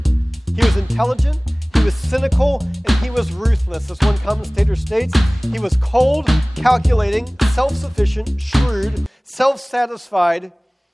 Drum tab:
HH |x-xxx-xxxxxxxxxx|x-xxx-xxxxxxxxxx|x-xxx-xxxxxxxxxx|x-xxxxxxx-xxxxxx|
CP |----x-------x---|----x-------x---|----x-------x---|----x-------x---|
SD |----o-------o---|----o-------o---|----o-------o---|----o-------o---|
BD |o---o---o---o---|o---o---o---o---|o---o---o---o---|o---o---o---o---|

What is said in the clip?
he was intelligent, he was cynical, and he was ruthless. As one commentator states, he was cold, calculating, self sufficient, shrewd, self satisfied,